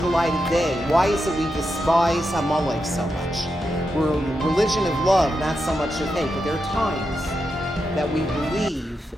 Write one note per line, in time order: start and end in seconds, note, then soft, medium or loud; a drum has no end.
0.00 0.18 C2 medium
0.00 1.02 C3 medium
0.00 0.55 C5 medium
0.00 kick loud
0.00 crash loud
0.26 0.46 F2 medium
0.26 1.04 G4 medium
0.26 closed hi-hat medium
0.38 closed hi-hat medium
0.51 0.70 C2 medium
0.51 1.05 E4 medium
0.51 1.04 E5 loud
0.51 kick loud
0.51 snare loud
0.51 closed hi-hat medium
0.78 0.98 C2 medium
0.78 1.04 C4 medium
0.78 closed hi-hat medium
0.90 closed hi-hat medium
1.03 1.40 D#2 medium
1.03 2.07 D#3 medium
1.03 2.04 D#5 medium
1.03 kick loud
1.03 closed hi-hat medium
1.27 2.06 G4 medium
1.27 closed hi-hat medium
1.54 1.92 F#2 medium
1.54 2.07 D#4 medium
1.54 kick loud
1.54 snare loud
1.54 closed hi-hat medium
1.80 2.07 F3 medium
1.80 closed hi-hat medium
2.06 2.25 G1 medium
2.06 2.84 G2 medium
2.06 2.56 D5 medium
2.06 kick loud
2.06 closed hi-hat medium
2.32 2.52 G1 medium
2.32 2.84 G4 medium
2.32 closed hi-hat medium
2.58 2.78 E1 medium
2.58 2.85 D4 medium
2.58 kick loud
2.58 snare loud
2.58 closed hi-hat medium
2.84 3.03 F1 medium
2.84 4.14 F2 medium
2.84 closed hi-hat medium
2.97 closed hi-hat medium
3.09 3.29 F1 medium
3.09 3.61 C4 medium
3.09 kick loud
3.09 closed hi-hat medium
3.36 3.56 F1 medium
3.36 4.14 F4 medium
3.36 closed hi-hat medium
3.48 closed hi-hat medium
3.61 3.81 F1 medium
3.61 4.14 C4 medium
3.61 kick loud
3.61 snare loud
3.61 closed hi-hat medium
3.87 4.07 F1 medium
3.87 4.14 F3 medium
3.87 closed hi-hat medium
4.00 closed hi-hat medium
4.14 4.33 C2 medium
4.14 5.16 C3 medium
4.14 kick loud
4.14 closed hi-hat medium
4.40 4.59 F2 medium
4.40 5.18 G4 medium
4.40 5.14 C5 medium
4.40 closed hi-hat medium
4.53 closed hi-hat medium
4.65 4.85 C2 medium
4.65 5.18 E4 medium
4.65 kick loud
4.65 snare loud
4.65 closed hi-hat medium
4.92 5.10 C2 medium
4.92 5.18 C4 medium
4.92 closed hi-hat medium
5.06 snare soft
5.06 closed hi-hat medium
5.12 5.18 D5 medium
5.17 5.55 D#2 medium
5.17 6.21 D#3 medium
5.17 kick loud
5.17 closed hi-hat medium
5.21 5.69 D#5 loud
5.43 6.21 G4 medium
5.43 closed hi-hat medium
5.70 6.06 D#2 medium
5.70 6.22 D#4 medium
5.70 6.13 F5 loud
5.70 kick loud
5.70 snare loud
5.70 closed hi-hat medium
5.95 6.21 F3 medium
5.95 closed hi-hat medium
6.13 6.23 D#5 loud
6.21 6.40 G1 medium
6.21 6.98 G2 medium
6.21 6.74 D5 loud
6.21 kick loud
6.21 closed hi-hat medium
6.47 6.66 G1 medium
6.47 6.99 G4 medium
6.47 closed hi-hat medium
6.73 6.92 G1 medium
6.73 6.99 D4 medium
6.73 7.27 F5 loud
6.73 kick loud
6.73 snare loud
6.73 closed hi-hat medium
6.99 7.18 F1 medium
6.99 8.29 F2 medium
6.99 closed hi-hat medium
7.12 closed hi-hat medium
7.24 7.44 F1 medium
7.24 7.75 C4 medium
7.24 kick loud
7.24 closed hi-hat medium
7.28 7.75 F5 medium
7.50 7.71 F1 medium
7.50 8.28 F4 medium
7.50 closed hi-hat medium
7.63 closed hi-hat medium
7.76 7.95 F1 medium
7.76 8.28 C4 medium
7.76 kick loud
7.76 snare loud
7.76 closed hi-hat medium
8.02 8.23 F1 medium
8.02 8.29 F3 medium
8.02 closed hi-hat medium
8.16 closed hi-hat medium
8.28 8.47 C2 medium
8.28 8.69 C3 medium
8.28 8.69 C4 medium
8.28 8.69 E4 medium
8.28 8.69 G4 medium
8.28 8.69 C5 medium
8.28 8.69 E5 medium
8.28 kick loud
8.28 closed hi-hat medium
8.53 8.69 F2 medium
8.53 8.69 G4 medium
8.53 closed hi-hat medium